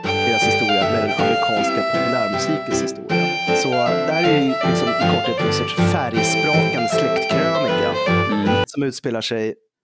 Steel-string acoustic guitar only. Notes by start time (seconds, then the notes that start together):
0.03 G2 D3 G3 B3 D4 G4
0.41 G2 D3 G3 B3 D4 G4
0.80 G2 D3 G3 B3 D4 G4
1.17 G2 D3 G3 B3 D4 G4
1.56 C3 G3 B3 E4 G4
1.94 C3 G3 B3 E4 G4
2.32 C3 G3 B3 E4 G4
2.71 C3 G3 B3 E4 G4
3.09 D3 F3 C4 D4 A4
3.47 D3 F3 C4 D4 A4
3.86 D3 F3 C4 D4 A4
4.24 D3 F3 C4 D4 A4
4.62 G2 D3 F3 B3 D4 G4
5.01 G2 D3 F3 B3 D4 G4
5.39 G2 D3 F3 B3 D4 G4
5.77 G2 D3 F3 B3 D4 G4
6.15 A2 E3 G3 C4 E4 A4
6.53 A2 E3 G3 C4 E4 A4
6.92 A2 E3 G3 C4 E4 A4
7.30 A2 E3 G3 C4 E4 A4
7.68 G2 D3 F3 B3 D4 G4
8.06 G2 D3 F3 B3 D4 G4
8.45 G2 D3 F3 B3 D4 G4